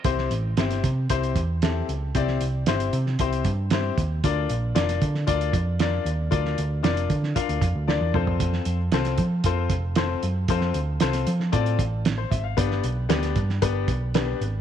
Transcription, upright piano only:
\new Staff \with { instrumentName = "Upright piano" } { \time 4/4 \key c \mixolydian \tempo 4 = 115 << { r1 | r1 | r1 | r1 |
r1 | r2. r16 c''16 e''16 f''16~ | f''16 r2. r8. | } \\ { <c' e' g' c''>8 r8 <c' e' g' c''>8 r8 <c' e' g' c''>8 r8 <c' e' g' a'>8 r8 | <c' e' g' d''>8 r8 <c' e' g' c''>8 r8 <c' e' g' c''>8 r8 <c' e' g' c''>8 r8 | <d' f' bes' d''>8 r8 <d' f' bes' d''>8 r8 <d' f' bes' d''>8 r8 <d' f' bes' d''>8 r8 | <d' f' bes' d''>8 r8 <d' f' bes' d''>8 r8 <d' f' bes' f''>8 r8 <d' f' bes' d''>8 <c' f' a' c''>8~ |
<c' f' a' c''>8 r8 <c' f' a' c''>8 r8 <c' f' a' c''>8 r8 <c' f' a' c''>8 r8 | <c' f' a' c''>8 r8 <c' f' a' c''>8 r8 <c' f' a' d''>8 r4. | <b d' g' b'>8 r8 <b d' g' b'>8 r8 <b d' g' b'>8 r8 <b d' g' b'>8 r8 | } >> }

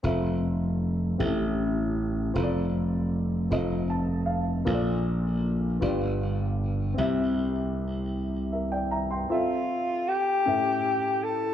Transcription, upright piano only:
\new Staff \with { instrumentName = "Upright piano" } { \time 6/8 \key f \major \tempo 4. = 52 << { r4. a,4. | r2 a''8 f''8 | bes,4. g,4. | c4. r8 <bes' e''>16 <d'' g''>16 <e'' bes''>16 <g'' c'''>16~ |
<g'' c'''>16 r4 r16 a,4. | } \\ { <c' f' a' e''>4. <c' cis' g' a' e''>4. | <c' f' a' c'' d''>4. <c' f' a' ees''>4. | <bes f' a' c'' d''>4. <b f' g' d''>4. | <c' e' g' e''>2. |
<c' f' a' e''>4. <cis' g' a' e''>4. | } >> }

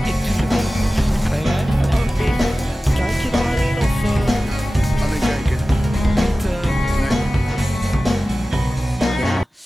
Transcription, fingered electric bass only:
\new Staff \with { instrumentName = "Fingered electric bass" } { \clef bass \time 4/4 \key fis \dorian \tempo 4 = 127 fis,,8 fis,,8 fis,,8 fis,,8 e,,8 fis,,8 fis,,8 cis,8 | e,,8 e,,8 e,,4 cis,8 e,,8 e,,8 fis,,8 | gis,,8 gis,,8 gis,,8 gis,,8 fis,,8 gis,,8 gis,,8 dis,8 | cis,,8 cis,,8 cis,,4 b,,8 cis,,8 e,,8 fis,,8 |
fis,,8 fis,,8 fis,,8 ais,,8 b,,8 b,,8 b,,8 fis,8 | }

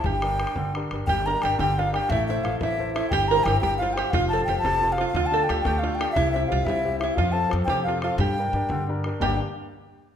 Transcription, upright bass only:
\new Staff \with { instrumentName = "Upright bass" } { \clef bass \time 6/8 \key g \dorian \tempo 4. = 118 g,,4. g,,4 g,,8 | g,,4 g,,8 g,,4. | a,,4 a,,8 a,,4. | g,,4 g,,8 g,,4. |
f,,4 f,,8 f,,4. | d,4 d,8 d,4. | c,4 c,8 c,4. | f,4 f,8 r4. |
g,4 g,8 g,4. | g,,8 r2 r8 | }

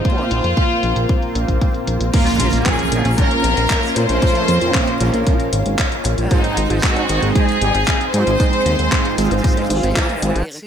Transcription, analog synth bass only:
\new Staff \with { instrumentName = "Analog synth bass" } { \clef bass \time 4/4 \key bes \minor \tempo 4 = 115 r8 bes,,16 f,16 r8 bes,,16 bes,,16 r8 bes,,16 bes,,16 r8 bes,,16 bes,,16 | r8 bes,,16 bes,,16 r8 bes,,16 bes,,16 r8 bes,,16 bes,,16 r8 bes,16 bes,,16 | r8 f,16 f,16 r8 bes,,16 bes,,16 r8 aes,,16 aes,,16 r8 bes,,16 bes,,16 | r8 aes,,16 aes,,16 r8 aes,,16 aes,,16 r8 aes,,16 aes,,16 r8 aes,16 aes,,16 |
r8 ees,16 ees,16 r8 aes,,16 aes,,16 r8 aes,,16 aes,,16 r8 aes,,16 aes,,16 | }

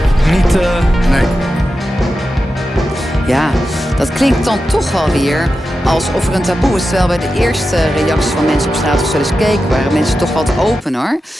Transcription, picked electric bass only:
\new Staff \with { instrumentName = "Picked electric bass" } { \clef bass \time 4/4 \key g \phrygian \tempo 4 = 155 bes,,8 bes,,8 bes,,8 bes,,8 bes,,8 bes,,8 bes,,8 d,8 | c,8 c,8 c,8 c,8 c,8 c,8 d,8 ees,8 | ees,8 ees,8 ees,8 ees,8 ees,8 ees,8 ees,8 ees,8 | f,,8 f,,8 f,,8 f,,8 f,,8 f,,8 f,,8 f,,8 |
bes,,8 bes,,8 bes,,8 bes,,8 g,,8 g,,8 g,,8 g,,8 | g,,8 g,,8 g,4 bes,,8 g,,8 g,,8 g,,8 | g,,8 g,,8 g,4 bes,,8 g,,8 g,,8 g,,8 | }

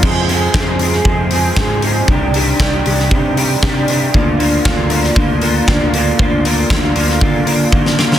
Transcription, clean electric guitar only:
\new Staff \with { instrumentName = "Clean electric guitar" } { \time 4/4 \key bes \mixolydian \tempo 4 = 117 <f, c f aes c' aes'>8 <f, c f aes c' aes'>8 <f, c f aes c' aes'>8 <f, c f aes c' aes'>8 <f, c f aes c' aes'>8 <f, c f aes c' aes'>8 <f, c f aes c' aes'>8 <f, c f aes c' aes'>8 | <c ees g d' g'>8 <c ees g d' g'>8 <c ees g d' g'>8 <c ees g d' g'>8 <c ees g d' g'>8 <c ees g d' g'>8 <c ees g d' g'>8 <c ees g d' g'>8 | <d bes d' f'>8 <d bes d' f'>8 <d bes d' f'>8 <d bes d' f'>8 <d bes d' f'>8 <d bes d' f'>8 <d bes d' f'>8 <d bes d' f'>8 | <d bes d' f'>8 <d bes d' f'>8 <d bes d' f'>8 <d bes d' f'>8 <d bes d' f'>8 <d bes d' f'>8 <d bes d' f'>8 <d bes d' f'>8 | }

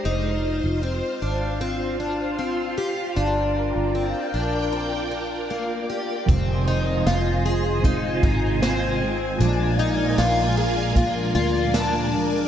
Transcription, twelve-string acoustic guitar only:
\new Staff \with { instrumentName = "Twelve-string acoustic guitar" } { \time 4/4 \key f \dorian \tempo 4 = 77 ees'4 c'8 d'8 c'8 d'8 c'8 g'8 | d'4 c'8 d'8 c'8 d'8 bes8 g'8 | c'8 ees'8 f'8 aes'8 ees'8 ees'8 c'4 | d'8 ees'8 f'8 aes'8 f'8 f'8 d'4 | }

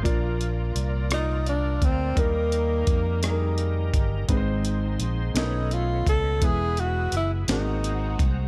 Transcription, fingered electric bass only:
\new Staff \with { instrumentName = "Fingered electric bass" } { \clef bass \time 6/8 \key bes \dorian \tempo 4. = 57 bes,,4 c,4. d,8 | ees,4 f,4. g,,8 | aes,,4 bes,,8 b,,4 cis,8 | e,,4 ges,,8 aes,,4 c,8 | }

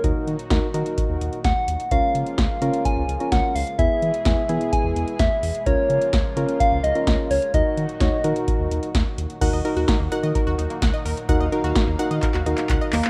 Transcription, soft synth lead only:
\new Staff \with { instrumentName = "Soft synth lead" } { \time 4/4 \key ees \minor \tempo 4 = 128 bes'8 r2 r8 ges''4 | f''2 aes''4 ges''8 f''8 | e''2 gis''4 e''4 | des''2 f''8 ees''4 des''8 |
ees''2.~ ees''8 r8 | r1 | r2. r8 bes8 | }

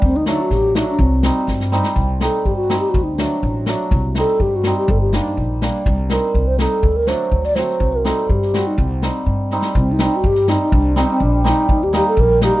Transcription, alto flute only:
\new Staff \with { instrumentName = "Alto flute" } { \time 2/4 \tempo 4 = 124 c'16 ees'16 ees'16 fis'16 g'8 ees'16 d'16 | c'4. r8 | r8 a'8 g'16 fis'8 g'16 | fis'16 ees'16 d'4 r8 |
r8 a'8 g'16 fis'8 g'16 | a'16 g'16 ees'4 r8 | r8 bes'8. c''16 a'8~ | a'16 bes'16 c''8. d''16 c''8~ |
c''16 bes'16 a'8 g'8. ees'16 | c'4. r8 | c'16 ees'16 ees'16 fis'16 g'8 ees'16 ees'16 | d'8 c'16 c'16 d'8 ees'8 |
ees'16 g'16 g'16 a'16 bes'8 g'16 g'16 | }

